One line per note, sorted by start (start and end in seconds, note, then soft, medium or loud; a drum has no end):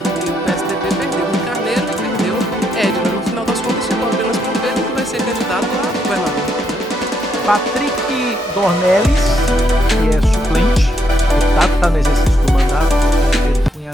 0.00 1.96 E1 medium
0.00 0.46 E3 medium
0.00 5.37 E3 medium
0.00 0.47 G3 medium
0.00 1.94 G3 medium
0.00 0.48 D4 medium
0.00 1.95 E4 medium
0.00 0.50 F#4 medium
0.00 0.46 G4 medium
0.00 1.94 F#5 medium
0.00 riser medium
0.05 0.24 E4 medium
0.05 0.24 B4 medium
0.05 0.24 D5 medium
0.05 0.10 D5 medium
0.05 0.24 F#5 medium
0.05 0.24 G5 medium
0.05 snare medium
0.05 closed hi-hat medium
0.16 0.23 E4 medium
0.16 closed hi-hat soft
0.21 closed hi-hat medium
0.26 0.31 D4 medium
0.26 0.45 E4 medium
0.26 0.45 B4 medium
0.26 0.45 D5 medium
0.26 0.45 F#5 medium
0.26 0.45 G5 medium
0.26 closed hi-hat medium
0.37 0.42 G4 medium
0.46 1.09 E3 medium
0.46 1.09 G3 medium
0.46 0.53 D4 medium
0.46 1.10 D4 medium
0.46 0.78 E4 medium
0.46 0.78 B4 medium
0.46 0.78 D5 medium
0.46 0.78 F#5 medium
0.46 0.78 G5 loud
0.46 snare medium
0.46 closed hi-hat medium
0.50 1.11 F#4 medium
0.59 0.63 G4 loud
0.69 0.74 G4 medium
0.69 closed hi-hat medium
0.80 0.88 E4 loud
0.80 0.85 F#4 medium
0.80 0.88 B4 medium
0.80 0.88 D5 medium
0.80 0.88 F#5 medium
0.80 0.88 G5 loud
0.91 1.10 E4 medium
0.91 1.10 B4 medium
0.91 1.10 D5 medium
0.91 0.95 D5 medium
0.91 1.10 F#5 medium
0.91 1.10 G5 medium
0.91 snare medium
0.91 closed hi-hat medium
1.02 1.08 E4 medium
1.02 closed hi-hat medium
1.10 1.96 E3 medium
1.10 1.96 G3 medium
1.10 1.17 D4 medium
1.10 1.97 D4 medium
1.10 1.31 E4 loud
1.10 1.31 B4 medium
1.10 1.31 D5 medium
1.10 1.31 F#5 medium
1.10 1.31 G5 loud
1.10 closed hi-hat medium
1.14 1.98 G4 medium
1.23 1.28 G4 medium
1.33 1.38 D4 medium
1.33 1.45 E4 medium
1.33 1.45 B4 medium
1.33 1.45 D5 medium
1.33 1.45 F#5 medium
1.33 1.45 G5 medium
1.33 snare medium
1.33 closed hi-hat medium
1.44 1.49 G4 loud
1.55 1.85 E4 medium
1.55 1.60 G4 medium
1.55 1.85 B4 medium
1.55 1.85 D5 medium
1.55 1.85 F#5 medium
1.55 1.85 G5 medium
1.55 closed hi-hat medium
1.66 1.70 F#4 medium
1.76 1.81 D5 medium
1.76 snare medium
1.76 closed hi-hat medium
1.87 1.94 E4 medium
1.87 1.96 E4 medium
1.87 1.96 B4 medium
1.87 1.96 D5 medium
1.87 1.96 F#5 medium
1.87 1.96 G5 medium
1.87 closed hi-hat soft
1.93 closed hi-hat medium
1.98 5.39 A1 medium
1.98 2.17 A3 medium
1.98 8.15 A3 medium
1.98 5.37 C4 medium
1.98 2.03 E4 medium
1.98 5.37 G4 medium
1.98 2.17 A4 medium
1.98 2.17 B4 medium
1.98 2.17 C5 medium
1.98 2.17 F#5 medium
1.98 closed hi-hat medium
2.09 2.13 C5 medium
2.17 2.80 E3 medium
2.17 2.81 A3 medium
2.17 2.49 A3 medium
2.17 2.81 C4 medium
2.17 2.24 E4 medium
2.17 2.49 A4 medium
2.17 2.49 B4 medium
2.17 2.49 C5 medium
2.17 2.49 G5 loud
2.17 snare medium
2.17 closed hi-hat medium
2.21 2.82 G4 medium
2.30 2.35 C5 loud
2.41 2.45 C5 medium
2.41 snare medium
2.41 closed hi-hat medium
2.52 2.60 A3 loud
2.52 2.60 A4 medium
2.52 2.56 A4 medium
2.52 2.60 B4 medium
2.52 2.60 C5 medium
2.52 2.60 F#5 loud
2.62 2.81 A3 medium
2.62 2.81 A4 medium
2.62 2.81 B4 medium
2.62 2.81 C5 medium
2.62 2.67 G5 medium
2.62 2.81 G5 medium
2.62 snare medium
2.62 closed hi-hat medium
2.73 2.80 G4 medium
2.73 closed hi-hat medium
2.81 3.87 E3 medium
2.81 3.88 A3 medium
2.81 3.03 A3 loud
2.81 3.88 C4 medium
2.81 2.88 E4 medium
2.81 3.03 A4 medium
2.81 3.03 B4 medium
2.81 3.02 C5 medium
2.81 3.03 G5 loud
2.81 snare medium
2.81 closed hi-hat medium
2.85 3.89 A4 medium
2.95 2.99 C5 medium
3.05 3.17 A3 medium
3.05 3.10 E4 medium
3.05 3.17 A4 medium
3.05 3.17 B4 medium
3.05 3.17 C5 medium
3.05 3.17 G5 loud
3.05 snare medium
3.05 closed hi-hat medium
3.16 3.20 C5 loud
3.26 3.31 C5 medium
3.26 snare medium
3.26 closed hi-hat medium
3.37 3.42 A4 medium
3.48 3.67 A3 medium
3.48 3.67 A4 medium
3.48 3.67 B4 medium
3.48 3.67 C5 medium
3.48 3.52 G5 medium
3.48 3.67 A5 loud
3.48 snare medium
3.48 closed hi-hat medium
3.59 3.65 G4 medium
3.59 closed hi-hat soft
3.64 closed hi-hat medium
3.69 3.88 A3 medium
3.69 3.74 E4 medium
3.69 3.88 A4 medium
3.69 3.88 B4 medium
3.69 3.88 C5 medium
3.69 3.88 B5 medium
3.69 snare medium
3.69 closed hi-hat medium
3.80 3.85 C5 medium
3.89 4.51 E3 medium
3.89 4.52 A3 medium
3.89 4.21 A3 medium
3.89 4.53 C4 medium
3.89 3.95 E4 medium
3.89 4.53 G4 medium
3.89 4.21 A4 medium
3.89 4.21 B4 medium
3.89 4.21 C5 medium
3.89 4.21 G5 loud
3.89 snare medium
3.89 closed hi-hat medium
4.02 4.06 C5 loud
4.12 4.17 C5 medium
4.12 snare medium
4.12 closed hi-hat medium
4.23 4.31 A3 loud
4.23 4.31 A4 medium
4.23 4.28 A4 medium
4.23 4.31 B4 medium
4.23 4.31 C5 loud
4.23 4.31 F#5 loud
4.33 4.52 A3 medium
4.33 4.52 A4 medium
4.33 4.53 B4 medium
4.33 4.52 C5 medium
4.33 4.38 G5 medium
4.33 4.52 G5 medium
4.33 snare medium
4.33 closed hi-hat medium
4.44 4.51 G4 medium
4.44 closed hi-hat medium
4.53 5.38 E3 medium
4.53 5.39 A3 medium
4.53 4.74 A3 medium
4.53 5.40 C4 medium
4.53 4.60 E4 medium
4.53 4.74 A4 medium
4.53 4.74 B4 medium
4.53 4.74 C5 medium
4.53 4.74 G5 loud
4.53 snare loud
4.53 closed hi-hat medium
4.57 5.40 A4 medium
4.66 4.70 C5 medium
4.76 4.88 A3 medium
4.76 4.81 E4 medium
4.76 4.88 A4 medium
4.76 4.88 B4 medium
4.76 4.88 C5 medium
4.76 4.88 G5 medium
4.76 snare medium
4.76 closed hi-hat medium
4.87 4.92 C5 loud
4.98 5.03 C5 medium
4.98 snare medium
4.98 closed hi-hat medium
5.09 5.13 A4 medium
5.19 5.38 A3 medium
5.19 5.38 A4 medium
5.19 5.38 B4 medium
5.19 5.38 C5 medium
5.19 5.24 G5 medium
5.19 5.38 A5 loud
5.19 snare medium
5.19 closed hi-hat medium
5.30 5.37 G4 medium
5.30 closed hi-hat soft
5.35 closed hi-hat medium
5.40 8.19 B1 medium
5.40 8.16 D3 medium
5.40 5.60 B3 medium
5.40 8.16 B3 medium
5.40 5.45 D4 medium
5.40 8.16 F#4 medium
5.40 5.60 B4 medium
5.40 5.60 D5 medium
5.40 5.60 F#5 medium
5.40 5.60 A5 medium
5.40 snare medium
5.40 closed hi-hat medium
5.52 5.56 B4 medium
5.60 6.23 D3 medium
5.60 6.24 A3 medium
5.60 5.92 B3 medium
5.60 6.24 B3 medium
5.60 5.67 D4 medium
5.60 5.92 B4 medium
5.60 5.92 D5 medium
5.60 5.92 F#5 medium
5.60 5.92 A5 loud
5.60 snare medium
5.60 closed hi-hat medium
5.64 6.25 F#4 medium
5.73 5.78 B4 loud
5.73 snare medium
5.83 5.88 B4 medium
5.83 snare medium
5.83 closed hi-hat medium
5.94 6.02 B3 loud
5.94 5.99 A4 medium
5.94 6.03 B4 medium
5.94 6.02 D5 medium
5.94 6.02 F#5 medium
5.94 6.02 A5 loud
5.94 snare medium
6.05 6.24 B3 medium
6.05 6.24 B4 medium
6.05 6.24 D5 medium
6.05 6.24 F#5 medium
6.05 6.10 F#5 medium
6.05 6.24 A5 medium
6.05 snare medium
6.05 closed hi-hat medium
6.16 6.23 F#4 medium
6.16 snare medium
6.16 closed hi-hat medium
6.24 7.30 D3 medium
6.24 7.31 A3 medium
6.24 6.45 B3 loud
6.24 7.31 B3 medium
6.24 6.31 D4 medium
6.24 7.32 A4 medium
6.24 6.45 B4 medium
6.24 6.45 D5 medium
6.24 6.45 F#5 medium
6.24 6.45 A5 loud
6.24 snare loud
6.24 closed hi-hat medium
6.37 6.42 B4 medium
6.37 snare medium
6.48 6.59 B3 medium
6.48 6.53 D4 medium
6.48 6.59 B4 medium
6.48 6.59 D5 medium
6.48 6.59 F#5 medium
6.48 6.59 A5 medium
6.48 snare medium
6.48 closed hi-hat medium
6.59 6.63 B4 loud
6.59 snare medium
6.69 6.74 B4 medium
6.69 snare loud
6.69 closed hi-hat medium
6.80 6.85 A4 medium
6.80 snare medium
6.91 7.10 B3 medium
6.91 7.10 B4 medium
6.91 7.10 D5 medium
6.91 6.95 F#5 medium
6.91 7.10 F#5 medium
6.91 7.10 B5 loud
6.91 snare loud
6.91 closed hi-hat medium
7.02 7.08 F#4 medium
7.02 snare medium
7.02 closed hi-hat soft
7.07 closed hi-hat medium
7.12 7.31 B3 medium
7.12 7.17 D4 medium
7.12 7.31 B4 medium
7.12 7.31 D5 medium
7.12 7.31 F#5 medium
7.12 7.31 A5 medium
7.12 snare loud
7.12 closed hi-hat medium
7.23 7.28 B4 medium
7.23 snare medium
7.31 7.94 D3 medium
7.31 7.95 A3 medium
7.31 7.63 B3 medium
7.31 7.96 B3 medium
7.31 7.38 D4 medium
7.31 7.63 B4 medium
7.31 7.63 D5 medium
7.31 7.63 F#5 medium
7.31 7.63 A5 loud
7.31 snare loud
7.31 closed hi-hat medium
7.36 7.96 F#4 medium
7.45 7.49 B4 loud
7.45 snare medium
7.55 7.60 B4 medium
7.55 snare loud
7.55 closed hi-hat medium
7.66 7.74 B3 loud
7.66 7.70 A4 medium
7.66 7.74 B4 medium
7.66 7.74 D5 loud
7.66 7.74 F#5 medium
7.66 7.74 A5 loud
7.66 snare medium
7.76 7.95 B3 medium
7.76 7.95 B4 medium
7.76 7.95 D5 medium
7.76 7.81 F#5 medium
7.76 7.95 F#5 medium
7.76 7.95 A5 medium
7.76 snare loud
7.76 closed hi-hat medium
7.87 7.94 F#4 medium
7.87 snare loud
7.87 closed hi-hat medium
7.97 8.19 D3 medium
7.97 8.19 A3 medium
7.97 8.17 B3 medium
7.97 8.19 B3 medium
7.97 8.03 D4 medium
7.97 8.20 A4 medium
7.97 8.17 B4 medium
7.97 8.17 D5 medium
7.97 8.17 F#5 medium
7.97 8.17 A5 loud
7.97 snare loud
7.97 closed hi-hat medium
8.09 8.13 B4 medium
8.09 snare medium
8.19 8.31 B3 medium
8.19 8.31 B4 medium
8.19 8.31 D5 medium
8.19 8.31 F#5 medium
8.19 8.31 A5 loud
8.62 8.81 B3 medium
8.62 8.81 B4 medium
8.62 8.81 D5 medium
8.62 8.81 F#5 medium
8.62 8.81 B5 loud
8.84 9.02 B3 medium
8.84 9.02 B4 medium
8.84 9.02 D5 medium
8.84 9.02 F#5 medium
8.84 9.02 A5 medium
9.05 13.68 E1 medium
9.05 9.29 D4 medium
9.05 9.10 D4 medium
9.05 9.35 E4 medium
9.05 9.29 D5 loud
9.05 kick loud
9.05 closed hi-hat medium
9.05 crash loud
9.05 impact medium
9.16 9.19 F#4 loud
9.16 clap soft
9.26 9.33 G4 medium
9.26 closed hi-hat medium
9.37 9.45 E4 loud
9.37 9.45 B4 medium
9.37 9.45 D5 medium
9.37 9.44 E5 medium
9.37 9.45 F#5 medium
9.37 9.45 G5 loud
9.48 9.72 B3 medium
9.48 9.67 E4 medium
9.48 9.72 B4 loud
9.48 9.67 B4 medium
9.48 9.53 D5 medium
9.48 9.67 D5 medium
9.48 9.67 F#5 medium
9.48 9.67 G5 medium
9.48 closed hi-hat medium
9.59 9.63 F#4 medium
9.59 closed hi-hat medium
9.69 9.88 E4 loud
9.69 9.74 B4 loud
9.69 9.88 B4 medium
9.69 9.88 D5 medium
9.69 9.88 F#5 medium
9.69 9.88 G5 loud
9.69 closed hi-hat medium
9.80 9.85 G4 loud
9.91 10.09 A3 medium
9.91 9.95 D4 medium
9.91 10.02 E4 medium
9.91 10.09 A4 medium
9.91 10.02 B4 medium
9.91 10.02 D5 medium
9.91 10.02 F#5 medium
9.91 10.02 G5 medium
9.91 clap loud
9.91 closed hi-hat medium
10.02 10.04 F#4 loud
10.12 10.19 G4 medium
10.12 closed hi-hat medium
10.23 10.41 A3 medium
10.23 10.41 A4 medium
10.23 10.30 E5 medium
10.23 kick loud
10.33 10.53 E4 medium
10.33 10.53 B4 medium
10.33 10.38 D5 medium
10.33 10.53 D5 medium
10.33 10.53 F#5 medium
10.33 10.53 G5 loud
10.33 closed hi-hat medium
10.44 10.49 F#4 medium
10.44 closed hi-hat medium
10.55 10.73 B3 medium
10.55 10.74 E4 medium
10.55 10.73 B4 loud
10.55 10.60 B4 loud
10.55 10.74 B4 medium
10.55 10.74 D5 medium
10.55 10.74 F#5 medium
10.55 10.74 G5 medium
10.55 closed hi-hat medium
10.66 10.70 G4 loud
10.76 10.81 D4 medium
10.76 11.06 E4 medium
10.76 11.06 F#5 medium
10.76 11.06 G5 loud
10.76 kick loud
10.76 closed hi-hat medium
10.87 10.90 F#4 loud
10.98 11.05 G4 medium
10.98 closed hi-hat medium
11.09 11.17 E4 loud
11.09 11.17 B4 medium
11.09 11.17 D5 medium
11.09 11.15 E5 medium
11.09 11.17 F#5 medium
11.09 11.17 G5 loud
11.19 11.38 E4 medium
11.19 11.38 B4 medium
11.19 11.24 D5 medium
11.19 11.38 D5 medium
11.19 11.38 F#5 medium
11.19 11.38 G5 medium
11.19 closed hi-hat medium
11.30 12.39 D4 medium
11.30 11.35 F#4 medium
11.30 12.39 D5 medium
11.30 closed hi-hat medium
11.40 11.60 E4 loud
11.40 11.45 B4 loud
11.40 11.60 B4 medium
11.40 11.60 D5 medium
11.40 11.60 F#5 medium
11.40 11.60 G5 loud
11.40 closed hi-hat medium
11.52 11.56 G4 loud
11.62 11.67 D4 medium
11.62 11.74 E4 medium
11.62 11.74 B4 medium
11.62 11.74 D5 medium
11.62 11.74 F#5 medium
11.62 11.74 G5 loud
11.62 clap loud
11.62 closed hi-hat medium
11.73 11.76 F#4 loud
11.83 11.91 G4 medium
11.83 closed hi-hat medium
11.95 12.01 E5 medium
12.05 12.24 E4 medium
12.05 12.24 B4 medium
12.05 12.24 D5 medium
12.05 12.10 D5 medium
12.05 12.24 F#5 medium
12.05 12.24 G5 loud
12.05 closed hi-hat medium
12.16 12.20 F#4 medium
12.16 closed hi-hat medium
12.26 12.45 E4 medium
12.26 12.31 B4 loud
12.26 12.45 D5 medium
12.26 kick loud
12.26 closed hi-hat medium
12.37 12.42 G4 loud
12.48 12.53 D4 medium
12.48 12.78 E4 medium
12.48 12.72 F#4 medium
12.48 12.78 B4 medium
12.48 12.78 D5 medium
12.48 12.72 F#5 loud
12.48 12.78 F#5 medium
12.48 12.78 G5 loud
12.48 kick loud
12.48 closed hi-hat medium
12.59 12.62 F#4 loud
12.59 clap soft
12.69 12.76 G4 medium
12.69 closed hi-hat medium
12.80 12.88 E4 loud
12.80 12.88 B4 loud
12.80 12.88 D5 medium
12.80 12.87 E5 medium
12.80 12.88 F#5 medium
12.80 12.88 G5 loud
12.90 13.14 D4 medium
12.90 13.10 E4 medium
12.90 13.10 B4 medium
12.90 13.15 D5 loud
12.90 12.95 D5 medium
12.90 13.10 D5 medium
12.90 13.10 F#5 medium
12.90 13.10 G5 medium
12.90 closed hi-hat medium
13.02 13.06 F#4 medium
13.02 closed hi-hat medium
13.12 13.31 E4 loud
13.12 13.17 B4 loud
13.12 13.31 B4 medium
13.12 13.31 D5 medium
13.12 13.31 F#5 medium
13.12 13.31 G5 loud
13.12 closed hi-hat medium
13.23 13.28 G4 loud
13.33 13.51 B3 medium
13.33 13.38 D4 medium
13.33 13.45 E4 medium
13.33 13.51 B4 loud
13.33 13.45 B4 medium
13.33 13.45 F#5 medium
13.33 13.45 G5 medium
13.33 clap loud
13.33 closed hi-hat medium
13.45 13.47 F#4 loud
13.55 13.62 G4 medium
13.55 closed hi-hat medium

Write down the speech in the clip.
E o PSDB perdeu Rui Carneiro e perdeu Edna. No final das contas, ficou apenas com Pedro, que vai ser candidato a governador, né? Patrick Dornelles, que é suplente de deputado, está no exercício do mandato no lugar de Pedro Cunha